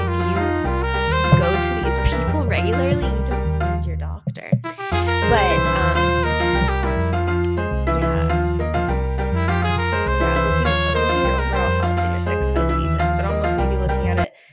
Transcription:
Already playing: fingered electric bass F2, upright piano G3 G4 A#4
0.08 trumpet F4
0.19 upright piano F3 F4 F5
0.35 upright piano F3 F4 F5, trumpet D#4
0.64 fingered electric bass C2, upright piano G3 G4 A#4, trumpet F4
0.82 trumpet A#4
0.94 upright piano G3 G4 A#4
1.08 fingered electric bass D#2
1.12 trumpet C5
1.24 upright piano F3 F4 F5
1.42 trumpet G4
1.54 upright piano F3 F4 F5
1.81 fingered electric bass C2, upright piano G3 G4 A#4, trumpet A#4
1.97 upright piano G3 G4 A#4
2.12 upright piano E3 E4 E5
2.26 fingered electric bass F2, upright piano G3 G4 A#4
2.57 upright piano F3 F4 F5
2.72 upright piano F3 F4 F5
3.00 fingered electric bass C2, upright piano G3 G4 A#4
3.31 upright piano G3 G4 A#4
3.45 fingered electric bass D#2
3.60 upright piano F3 F4 F5
4.64 trumpet E4
4.78 trumpet G4
4.91 fingered electric bass F2, upright piano F3 F4 F5, trumpet G#4
5.07 trumpet A#4
5.22 upright piano G#3 G#4 C5
5.35 fingered electric bass C2, trumpet C5
5.50 upright piano E3 E4 E5
5.65 upright piano E3 E4 E5
5.80 fingered electric bass D#2
5.95 upright piano F3 F4 F5, trumpet C5
6.24 upright piano A#3 A#4 D#5, trumpet A#4
6.40 upright piano F3 F4 F5
6.53 fingered electric bass C2, upright piano G3 G4 A#4
6.69 trumpet G4
6.83 upright piano G3 G4 A#4, trumpet E4
6.97 fingered electric bass F2
7.13 upright piano F3 F4 F5
7.27 upright piano F3 F4 F5
7.57 upright piano G#3 G#4 C5
7.71 fingered electric bass C2
7.87 upright piano E3 E4 E5
8.02 upright piano E3 E4 E5
8.15 fingered electric bass D#2
8.29 upright piano F3 F4 F5
8.59 upright piano A#3 A#4 D#5
8.74 upright piano F3 F4 F5
8.88 fingered electric bass C2, upright piano G3 G4 A#4
9.18 upright piano G3 G4 A#4
9.32 fingered electric bass F2, trumpet E4
9.48 upright piano F3 F4 F5, trumpet G4
9.62 upright piano F3 F4 F5, trumpet G#4
9.78 trumpet A#4
9.92 upright piano G#3 G#4 C5
10.06 fingered electric bass C2, trumpet C5
10.20 upright piano E3 E4 E5
10.36 upright piano E3 E4 E5
10.49 fingered electric bass D#2
10.64 upright piano F3 F4 F5, trumpet C#5
10.94 upright piano A#3 A#4 D#5, trumpet C5
11.09 upright piano F3 F4 F5
11.23 fingered electric bass C2, upright piano G3 G4 A#4
11.39 trumpet A#4
11.52 upright piano G3 G4 A#4, trumpet C5
11.67 fingered electric bass F2
11.82 upright piano F3 F4 F5
11.97 upright piano F3 F4 F5
12.26 upright piano G#3 G#4 C5
12.40 fingered electric bass C2
12.56 upright piano E3 E4 E5
12.69 upright piano E3 E4 E5
12.84 fingered electric bass D#2
12.99 upright piano F3 F4 F5
13.29 upright piano A#3 A#4 D#5
13.44 upright piano F3 F4 F5
13.58 fingered electric bass C2, upright piano G3 G4 A#4
13.89 upright piano G3 G4 A#4
14.03 fingered electric bass F2
14.17 upright piano F3 F4 F5

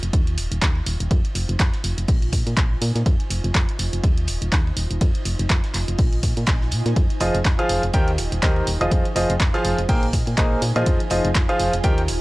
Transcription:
Already playing: ambient pad F4 D#5
0.03 fm bass F1, closed hi-hat
0.13 fm bass D#2, ambient pad D#4, kick, closed hi-hat, ride
0.27 closed hi-hat
0.38 fm bass D#1, open hi-hat, ride
0.52 fm bass D#1, closed hi-hat
0.58 ambient pad C5
0.62 fm bass D#2, kick, snare, clap, closed hi-hat, ride
0.75 ride
0.86 fm bass D#1, open hi-hat, ride
1.00 fm bass D#1, closed hi-hat
1.11 fm bass F2, ambient pad F4, kick, closed hi-hat, ride
1.25 closed hi-hat
1.35 fm bass F1, open hi-hat, ride
1.49 fm bass F1, closed hi-hat
1.55 ambient pad D#5 G#5
1.59 fm bass F2, kick, snare, clap, closed hi-hat, ride
1.73 snare, closed hi-hat
1.84 fm bass F1, open hi-hat, ride
1.98 fm bass F1, closed hi-hat
2.08 fm bass A#1, ambient pad D#4, kick, closed hi-hat, open hi-hat
2.22 closed hi-hat
2.32 fm bass A#2, kick, open hi-hat, ride
2.47 fm bass A#2, ambient pad C5, closed hi-hat
2.57 fm bass A#1, kick, clap, closed hi-hat
2.82 fm bass A#2, open hi-hat, ride
2.95 fm bass A#2, snare, closed hi-hat
3.06 fm bass F2, ambient pad F4, kick, closed hi-hat, ride
3.20 closed hi-hat
3.30 fm bass F1, open hi-hat, ride
3.39 ambient pad D#5
3.44 fm bass F1, closed hi-hat
3.54 fm bass F2, kick, snare, clap, closed hi-hat, ride
3.69 closed hi-hat
3.79 fm bass F1, open hi-hat, ride
3.93 fm bass F1, closed hi-hat
4.04 fm bass D#2, ambient pad D#4, kick, closed hi-hat, ride
4.16 ambient pad C5, closed hi-hat
4.27 fm bass D#1, open hi-hat, ride
4.42 fm bass D#1, closed hi-hat
4.52 fm bass D#2, kick, snare, clap, closed hi-hat, ride
4.67 ride
4.77 fm bass D#1, open hi-hat
4.91 fm bass D#1, closed hi-hat
5.01 fm bass F2, ambient pad F4, kick, closed hi-hat, ride
5.15 closed hi-hat
5.24 fm bass F1, ambient pad D#5 G#5, open hi-hat, ride
5.39 fm bass F1, closed hi-hat
5.50 fm bass F2, kick, snare, clap, closed hi-hat, ride
5.64 snare, closed hi-hat
5.74 fm bass F1, clap, open hi-hat, ride
5.88 fm bass F1, closed hi-hat
5.98 fm bass A#1, ambient pad D#4, kick, closed hi-hat, open hi-hat
6.13 closed hi-hat
6.23 fm bass A#2, kick, open hi-hat, ride
6.37 fm bass A#2, ambient pad C5, closed hi-hat
6.46 fm bass A#1, kick, snare, clap, closed hi-hat, ride
6.61 snare
6.71 fm bass A#2, open hi-hat, ride
6.86 fm bass A#2, snare, closed hi-hat
6.96 fm bass F2, ambient pad F4, kick, closed hi-hat, ride
7.10 closed hi-hat
7.20 fm bass F1, grand piano F3 F4 G#4 C5 D#5, open hi-hat, ride
7.35 fm bass F1, closed hi-hat
7.41 ambient pad D#5, ride
7.45 fm bass F2, kick, snare, clap, closed hi-hat
7.59 grand piano F3 F4 G#4 C5 F5, closed hi-hat
7.69 fm bass F1, open hi-hat, ride
7.83 fm bass F1, closed hi-hat
7.93 fm bass D#2, grand piano D#3 G4 A#4 C5 G5, ambient pad D#4, kick, closed hi-hat, ride
8.05 ambient pad C5, closed hi-hat
8.18 fm bass D#1, open hi-hat, ride
8.32 fm bass D#1, closed hi-hat
8.42 fm bass D#2, grand piano D#3 G4 A#4 C5 D#5, kick, snare, clap, closed hi-hat, ride
8.56 ride
8.67 fm bass D#1, open hi-hat, ride
8.81 fm bass D#1, grand piano F3 F4 G#4 C5 D#5, closed hi-hat
8.91 fm bass F2, ambient pad F4, kick, closed hi-hat, ride
9.05 closed hi-hat
9.16 fm bass F1, grand piano F3 F4 G#4 C5 D#5, ambient pad D#5, open hi-hat, ride
9.30 fm bass F1, closed hi-hat
9.36 ambient pad G#5
9.40 fm bass F2, kick, snare, clap, closed hi-hat, ride
9.54 grand piano F3 F4 G#4 C5 F5, snare, closed hi-hat
9.64 fm bass F1, open hi-hat, ride
9.78 fm bass F1, closed hi-hat
9.89 fm bass A#1, grand piano A#3 G#4 A#4 C5 G5, ambient pad D#4, kick, closed hi-hat, open hi-hat
10.03 closed hi-hat
10.09 ambient pad C5
10.13 fm bass A#2, kick, open hi-hat, ride
10.27 fm bass A#2, closed hi-hat
10.38 fm bass A#1, grand piano A#3 G#4 A#4 C5 D#5, kick, clap, closed hi-hat
10.62 fm bass A#2, open hi-hat, ride
10.75 fm bass A#2, grand piano F3 F4 G#4 C5 D#5, snare, closed hi-hat
10.86 fm bass F2, ambient pad F4, kick, closed hi-hat, ride
11.00 closed hi-hat
11.10 fm bass F1, grand piano F3 F4 G#4 C5 D#5, open hi-hat, ride
11.25 fm bass F1, closed hi-hat
11.31 ambient pad D#5
11.35 fm bass F2, kick, snare, clap, closed hi-hat, ride
11.49 grand piano F3 F4 G#4 C5 F5, closed hi-hat
11.60 fm bass F1, open hi-hat, ride
11.73 fm bass F1, closed hi-hat
11.84 fm bass D#2, grand piano D#3 G4 A#4 C5 G5, ambient pad D#4, kick, closed hi-hat, ride
11.92 ambient pad C5
11.98 closed hi-hat
12.08 fm bass D#1, open hi-hat, ride

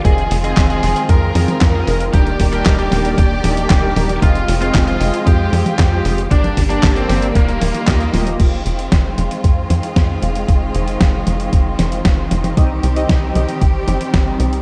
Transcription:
0.05 analog synth bass F1, string section D#3 G#3 C4 F4, analog polysynth C4 F4 G#4 D#5, lead electric guitar G#4, kick, closed hi-hat
0.18 closed hi-hat
0.31 analog synth bass F1, open hi-hat
0.44 analog polysynth C4 F4 G#4 D#5, lead electric guitar G#4, closed hi-hat
0.57 analog synth bass F1, kick, snare, clap, closed hi-hat
0.70 lead electric guitar G#4, closed hi-hat
0.83 analog synth bass F1, analog polysynth C4 F4 G#4 D#5, open hi-hat
0.96 closed hi-hat
1.09 analog synth bass F2, lead electric guitar A#4, kick, closed hi-hat
1.35 analog synth bass F2, analog polysynth C4 F4 G#4 G5, open hi-hat, high tom
1.48 closed hi-hat, high tom
1.61 analog synth bass F2, kick, snare, clap, closed hi-hat
1.74 analog polysynth C4 F4 G#4 D#5
1.87 analog synth bass F1, open hi-hat
2.00 closed hi-hat
2.13 analog synth bass D#1, analog polysynth G3 D4 D#4 A#4, string section A#3 G4 D5, lead electric guitar G4, kick, closed hi-hat
2.27 closed hi-hat
2.40 analog synth bass D#1, kick, open hi-hat
2.53 analog polysynth G3 D4 D#4 A#4, lead electric guitar G4, closed hi-hat
2.66 analog synth bass D#1, kick, snare, clap, closed hi-hat
2.79 lead electric guitar G4, closed hi-hat
2.92 analog synth bass D#1, analog polysynth G3 D4 D#4 A#4, snare, open hi-hat
3.05 closed hi-hat
3.18 analog synth bass D#1, lead electric guitar G4, kick, closed hi-hat
3.44 analog synth bass D#1, analog polysynth G3 D4 D#4 D5, open hi-hat, high tom
3.57 closed hi-hat
3.70 analog synth bass D#1, kick, snare, clap, closed hi-hat
3.83 analog polysynth G3 D4 D#4 A#4
3.96 analog synth bass D#1, open hi-hat, high tom
4.09 closed hi-hat
4.22 analog synth bass F1, string section G#3 C4 F4, analog polysynth C4 F4 G#4 D#5, lead electric guitar F4, kick, closed hi-hat
4.35 closed hi-hat
4.48 analog synth bass F1, open hi-hat
4.61 analog polysynth C4 F4 G#4 D#5, lead electric guitar F4, closed hi-hat
4.74 analog synth bass F1, kick, snare, clap, closed hi-hat
4.88 lead electric guitar F4, closed hi-hat
5.00 analog synth bass F1, analog polysynth C4 F4 G#4 D#5, open hi-hat
5.14 closed hi-hat
5.27 analog synth bass F2, lead electric guitar G4, kick, closed hi-hat
5.53 analog synth bass F2, analog polysynth C4 F4 G#4 G5, open hi-hat, high tom
5.66 closed hi-hat, high tom
5.79 analog synth bass F2, kick, snare, clap, closed hi-hat
5.92 analog polysynth C4 F4 G#4 D#5
6.05 analog synth bass F1, open hi-hat
6.18 closed hi-hat
6.31 analog synth bass G1, string section D3 G3 A#3 G4, analog polysynth A#3 D4 G4 D5, lead electric guitar D4, kick, closed hi-hat
6.44 closed hi-hat, high tom
6.57 analog synth bass G1, kick, open hi-hat
6.70 analog polysynth A#3 D4 G4 D5, lead electric guitar D4, closed hi-hat
6.83 analog synth bass G1, kick, snare, clap, closed hi-hat
6.96 lead electric guitar C4, closed hi-hat
7.09 analog synth bass G1, analog polysynth A#3 D4 G4 D5, snare, open hi-hat
7.22 closed hi-hat
7.35 analog synth bass D#1, string section D#3 F4, lead electric guitar A#3, kick, closed hi-hat
7.49 closed hi-hat
7.61 analog synth bass D#1, open hi-hat, high tom
7.75 closed hi-hat
7.88 analog synth bass D#2, analog polysynth A#3 F4 G4 D#5, kick, snare, clap, closed hi-hat
8.01 closed hi-hat
8.14 analog synth bass D#1, analog polysynth A#3 F4 G4 D#5, open hi-hat, high tom
8.27 closed hi-hat
8.40 analog synth bass F1, string section D#3 G#3 C4 F4, kick, closed hi-hat, crash
8.66 analog synth bass F1, closed hi-hat
8.79 closed hi-hat
8.92 analog synth bass F1, kick, snare, closed hi-hat
9.18 analog synth bass F1, closed hi-hat, high tom
9.31 closed hi-hat
9.44 analog synth bass F2, kick, closed hi-hat
9.70 analog synth bass F2, closed hi-hat, high tom
9.83 closed hi-hat
9.96 analog synth bass F2, kick, snare, closed hi-hat
10.22 analog synth bass F1, closed hi-hat
10.35 closed hi-hat
10.48 analog synth bass F1, kick, closed hi-hat
10.75 analog synth bass F1, closed hi-hat
10.88 closed hi-hat
11.01 analog synth bass F1, kick, snare, closed hi-hat
11.27 analog synth bass F1, closed hi-hat, high tom
11.40 closed hi-hat
11.53 analog synth bass F1, kick, closed hi-hat
11.79 analog synth bass F1, snare, closed hi-hat, high tom
11.92 closed hi-hat
12.05 analog synth bass F1, kick, snare, closed hi-hat
12.31 analog synth bass F1, closed hi-hat, high tom
12.44 closed hi-hat, high tom
12.57 analog synth bass C2, string section G3 G4, analog polysynth C4 D#4 G4 D#5, kick, closed hi-hat
12.83 analog synth bass C2, closed hi-hat
12.96 analog polysynth C4 D#4 G4 D#5, closed hi-hat
13.09 analog synth bass C2, kick, snare, closed hi-hat
13.35 analog synth bass C2, analog polysynth C4 D#4 G4 D#5, closed hi-hat, high tom
13.49 closed hi-hat
13.61 analog synth bass G1, kick, closed hi-hat
13.88 analog synth bass G1, analog polysynth C4 D#4 G4 G5, closed hi-hat, high tom
14.01 closed hi-hat
14.14 analog synth bass G1, kick, snare, closed hi-hat
14.27 analog polysynth C4 D#4 G4 D#5
14.40 analog synth bass C2, closed hi-hat
14.53 closed hi-hat

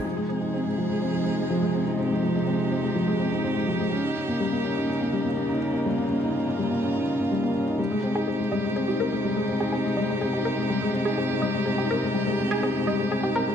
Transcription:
0.04 string quartet C3 F3 G#3 D#4 G#4, felt piano F3
0.17 felt piano G#3
0.29 felt piano C4
0.41 felt piano D#4
0.54 felt piano C4
0.66 felt piano G#3
0.78 felt piano F3
0.90 felt piano G#3
1.02 felt piano C4
1.14 felt piano D#4
1.27 felt piano C4
1.38 felt piano G#3
1.50 felt piano F3
1.62 felt piano G#3
1.74 felt piano C4
1.87 felt piano D#4
1.99 felt piano C4, string quartet G4
2.11 felt piano G#3
2.23 felt piano F3
2.35 felt piano G#3
2.47 felt piano C4
2.59 felt piano D#4
2.71 felt piano C4
2.84 felt piano G#3
2.95 felt piano F3
3.08 felt piano G#3
3.19 felt piano C4
3.32 felt piano D#4
3.44 felt piano C4
3.56 felt piano G#3
3.68 felt piano F3
3.80 felt piano G#3
3.92 string quartet C#3 A#3, felt piano C#4
4.04 felt piano D#4
4.16 felt piano C#4
4.29 felt piano A#3
4.40 felt piano G3
4.53 felt piano A#3
4.64 felt piano C#4
4.77 felt piano D#4
4.89 felt piano C#4
5.01 felt piano A#3
5.13 felt piano G3
5.25 felt piano A#3
5.37 felt piano C#4
5.49 felt piano D#4
5.61 felt piano C#4
5.74 felt piano A#3
5.86 felt piano G3, string quartet F4
5.98 felt piano A#3
6.10 felt piano C#4
6.23 felt piano D#4
6.35 felt piano C#4
6.47 felt piano A#3
6.59 felt piano G3
6.71 felt piano A#3
6.83 felt piano C#4
6.95 felt piano D#4
7.08 felt piano C#4
7.20 felt piano A#3
7.32 felt piano G3
7.43 felt piano A#3
7.55 felt piano C#4
7.67 felt piano D#4
7.79 string quartet C3 D#4 G4, felt piano G3
7.91 felt piano G#3
8.04 felt piano C4
8.15 felt piano D#4, synth arpeggio sound G#4
8.27 felt piano C4, synth arpeggio sound G#4
8.40 felt piano G#3
8.52 felt piano G3, synth arpeggio sound D#5
8.64 felt piano G#3
8.76 felt piano C4, synth arpeggio sound G#4
8.88 felt piano D#4, synth arpeggio sound G4
9.00 felt piano C4, synth arpeggio sound A#4
9.12 felt piano G#3
9.24 felt piano G3
9.36 felt piano G#3
9.49 felt piano C4
9.60 felt piano D#4, synth arpeggio sound G#4
9.73 felt piano C4, synth arpeggio sound G#4
9.85 felt piano G#3
9.97 felt piano G3, synth arpeggio sound D#5
10.10 felt piano G#3
10.21 felt piano C4, synth arpeggio sound G#4
10.33 felt piano D#4, synth arpeggio sound G4
10.45 felt piano C4, synth arpeggio sound A#4
10.58 felt piano G#3
10.70 felt piano G3
10.82 felt piano G#3
10.94 felt piano C4
11.05 felt piano D#4, synth arpeggio sound G#4
11.18 felt piano C4, synth arpeggio sound G#4
11.30 felt piano G#3
11.42 felt piano G3, synth arpeggio sound D#5
11.54 felt piano G#3
11.66 felt piano C4, synth arpeggio sound G#4
11.78 felt piano D#4, synth arpeggio sound G4
11.90 felt piano C4, synth arpeggio sound A#4
12.03 felt piano G#3
12.14 felt piano G3
12.27 felt piano G#3
12.39 felt piano C4
12.50 felt piano D#4, synth arpeggio sound G#4
12.63 felt piano C4, synth arpeggio sound G#4
12.75 felt piano G#3
12.87 felt piano G3, synth arpeggio sound D#5
12.99 felt piano G#3
13.11 felt piano C4, synth arpeggio sound G#4
13.23 felt piano D#4, synth arpeggio sound G4
13.35 felt piano C4, synth arpeggio sound A#4
13.47 felt piano G#3

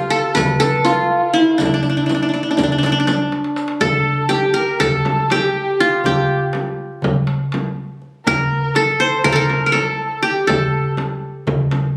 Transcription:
Already playing: kamancheh F4, qanun F4 G4
0.10 qanun A4, kamancheh A4, riq
0.35 qanun B4, kamancheh B4, riq, darbuka dum, frame drum
0.60 qanun A4, riq, darbuka tek, frame drum
0.85 qanun F4, kamancheh F4, riq, darbuka tek, frame drum
1.33 qanun E4
1.58 qanun D4, kamancheh D4, riq, darbuka dum, frame drum
1.65 qanun D4, kamancheh E4
1.74 qanun D4, kamancheh D4
1.83 qanun D4, kamancheh E4, riq, darbuka ka
1.90 qanun D4, kamancheh D4
1.97 qanun D4, kamancheh E4
2.06 qanun D4, kamancheh D4, riq, darbuka tek
2.10 frame drum
2.15 qanun D4, kamancheh E4
2.22 qanun D4, kamancheh D4
2.29 qanun D4
2.33 qanun D4, kamancheh E4, riq, darbuka ka
2.40 kamancheh D4, qanun D4
2.48 qanun D4, kamancheh E4
2.57 qanun D4, kamancheh D4, riq, frame drum, darbuka dum
2.63 qanun D4, kamancheh E4
2.72 qanun D4, kamancheh D4
2.78 qanun D4, kamancheh E4
2.83 qanun D4, riq, darbuka tek, frame drum
2.90 kamancheh D4, qanun D4
3.00 qanun D4
3.07 qanun D4, riq, darbuka tek, frame drum
3.32 darbuka tek
3.44 darbuka ka
3.56 riq, darbuka tek
3.68 darbuka ka
3.81 qanun A4, kamancheh A4, darbuka dum, frame drum
4.06 darbuka ka
4.29 qanun G4, kamancheh G4, darbuka tek, frame drum
4.54 qanun A#4, kamancheh A#4
4.80 qanun A4, kamancheh A4, darbuka dum, frame drum
5.05 darbuka tek, frame drum
5.30 kamancheh G4, qanun G4, darbuka tek, frame drum
5.80 qanun F4
6.04 kamancheh G4, qanun G4, darbuka dum, frame drum
6.11 kamancheh A4
6.17 kamancheh G4
6.29 darbuka ka
6.53 darbuka tek, frame drum
7.02 darbuka dum, frame drum
7.27 darbuka tek
7.52 darbuka tek, frame drum
8.02 darbuka ka
8.25 kamancheh A#4, qanun A#4, darbuka dum, frame drum
8.52 darbuka ka
8.75 kamancheh A4, qanun A4, darbuka tek, frame drum
9.00 qanun C5, kamancheh C5
9.24 qanun A#4, kamancheh A#4, darbuka dum, frame drum
9.32 qanun A4 A#4
9.39 kamancheh A#4
9.50 darbuka tek, frame drum
9.66 qanun A#4
9.72 qanun A4, kamancheh A4, darbuka tek, frame drum
10.23 qanun G4, kamancheh G4, darbuka ka
10.47 kamancheh A4, qanun A4, darbuka dum, frame drum
10.97 darbuka tek, frame drum
11.47 darbuka dum, frame drum
11.71 darbuka tek, frame drum

